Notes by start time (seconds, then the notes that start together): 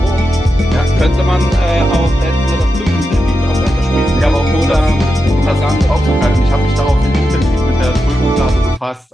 Already playing: E1 F#3 B3 D4 E4 A4 E5 F#5 D6
0.06 shaker
0.18 high conga, claves
0.33 shaker
0.45 E1, kick, shaker
0.59 high conga, claves, shaker
0.72 snare
0.86 shaker
0.96 C2 G3 C4 D4 C5 F5 A#5, kick, high conga, shaker
1.01 F4 A#4
1.13 shaker
1.40 high conga, shaker
1.52 G1, kick, snare, shaker
1.67 shaker
1.76 G3 C4 D4
1.80 F4 A#4
1.93 C2, high conga, low conga, shaker
2.06 kick, shaker
2.21 shaker
2.34 high conga
2.48 shaker
2.60 kick, shaker
2.74 high conga, shaker
2.86 F2, snare, claves
3.00 low conga, shaker
3.10 F1 G3 C4 D#4 A#4 F5 G5 D#6, kick, high conga, shaker
3.15 F4 A#4
3.28 shaker
3.54 high conga, shaker
3.67 C2, kick, snare, shaker
3.82 shaker
3.90 G3 C4 D#4
3.95 F4 A#4
4.07 F1, high conga, low conga, shaker
4.20 kick, shaker
4.35 shaker
4.47 high conga, claves
4.61 shaker
4.74 F1, kick, shaker
4.88 high conga, claves, shaker
5.00 snare
5.15 shaker
5.24 G1 G3 C4 D4 A4 G5 C6, kick, high conga, shaker
5.29 F4 A4
5.42 shaker
5.69 high conga, shaker
5.81 D2, kick, snare, shaker
5.96 shaker
6.05 G3 C4 D4
6.10 F4 A4
6.22 G1, high conga, low conga, shaker
6.35 kick, shaker
6.49 shaker
6.62 high conga
6.76 shaker
6.88 C2, kick, shaker
7.02 high conga, shaker
7.15 D2, snare, claves
7.29 C2, low conga, shaker
7.39 E1 F#3 B3 D4 E5 F#5 D6, kick, open hi-hat, high conga, shaker
7.43 E4 A4
7.57 shaker
7.83 high conga, shaker
7.95 B1, kick, snare, open hi-hat, shaker
8.10 open hi-hat, shaker
8.19 F#3 B3 D4
8.23 E4 A4
8.36 E1, open hi-hat, high conga, low conga, shaker
8.49 kick, open hi-hat, shaker
8.64 shaker